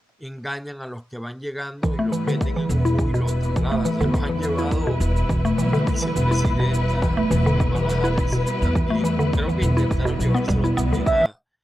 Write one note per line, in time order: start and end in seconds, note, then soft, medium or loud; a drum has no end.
1.83 1.98 E3 medium
1.83 11.26 G3 medium
1.83 11.26 B3 medium
1.83 11.02 E4 medium
1.83 11.06 B4 medium
1.83 kick medium
1.83 shaker soft
1.99 2.12 A3 medium
2.12 2.26 E3 medium
2.12 shaker medium
2.27 2.40 D3 medium
2.27 shaker soft
2.41 kick medium
2.41 shaker soft
2.56 2.84 E3 medium
2.69 3.79 E1 medium
2.69 shaker medium
2.85 2.98 E4 medium
2.85 shaker soft
2.99 kick medium
2.99 shaker soft
3.14 3.55 B2 medium
3.14 shaker soft
3.28 shaker medium
3.43 shaker soft
3.56 3.71 E3 medium
3.56 kick medium
3.56 shaker soft
3.72 3.84 A3 medium
3.85 3.99 E3 medium
3.85 shaker medium
4.00 4.94 E2 medium
4.00 4.13 D3 medium
4.00 shaker soft
4.14 kick medium
4.14 shaker soft
4.29 4.57 E3 medium
4.43 shaker medium
4.58 4.71 E4 medium
4.58 shaker soft
4.72 kick medium
4.72 shaker soft
4.87 5.28 B2 loud
5.00 5.22 E1 medium
5.00 shaker medium
5.16 shaker soft
5.29 5.51 E1 medium
5.29 5.44 E3 medium
5.29 kick loud
5.29 shaker soft
5.45 5.58 A3 medium
5.45 shaker soft
5.58 5.69 B1 medium
5.58 5.72 E3 medium
5.58 shaker medium
5.73 5.86 D3 loud
5.73 shaker soft
5.87 kick medium
5.87 shaker soft
6.02 6.30 E3 medium
6.16 7.25 E1 medium
6.16 shaker medium
6.31 6.44 E4 medium
6.31 shaker soft
6.45 kick loud
6.45 shaker soft
6.60 7.01 B2 medium
6.74 shaker medium
6.90 shaker soft
7.02 7.17 E3 medium
7.02 kick medium
7.02 shaker soft
7.17 7.30 A3 loud
7.31 8.40 E1 medium
7.31 7.45 E3 medium
7.31 shaker medium
7.46 7.59 D3 loud
7.46 shaker soft
7.60 kick loud
7.60 shaker soft
7.75 8.03 E3 medium
7.75 shaker soft
7.89 shaker medium
8.04 8.17 E4 medium
8.04 shaker soft
8.18 kick loud
8.18 shaker soft
8.33 8.74 B2 medium
8.47 shaker medium
8.62 9.56 E2 medium
8.62 shaker soft
8.75 8.90 E3 medium
8.75 kick loud
8.75 shaker soft
8.90 9.03 A3 medium
9.04 9.18 E3 medium
9.04 shaker medium
9.19 9.32 D3 medium
9.19 shaker soft
9.33 kick medium
9.33 shaker soft
9.48 9.76 E3 medium
9.48 shaker soft
9.62 9.83 E1 medium
9.62 shaker medium
9.77 9.90 E4 medium
9.77 shaker soft
9.91 10.12 E1 medium
9.91 kick medium
9.91 shaker soft
10.05 10.18 B2 loud
10.05 shaker soft
10.19 10.31 B1 medium
10.19 shaker medium
10.35 10.47 B3 medium
10.35 shaker soft
10.48 10.70 E1 medium
10.48 10.63 G3 medium
10.48 kick loud
10.48 shaker soft
10.64 10.77 E4 medium
10.64 shaker soft
10.77 10.92 B1 medium
10.77 10.92 B3 medium
10.77 shaker medium
10.92 11.02 D2 medium
10.92 11.05 D3 medium
10.92 shaker soft
11.05 11.26 D4 medium
11.05 11.26 G4 medium
11.05 11.26 E5 medium
11.05 kick loud
11.05 shaker soft
11.21 11.26 E3 medium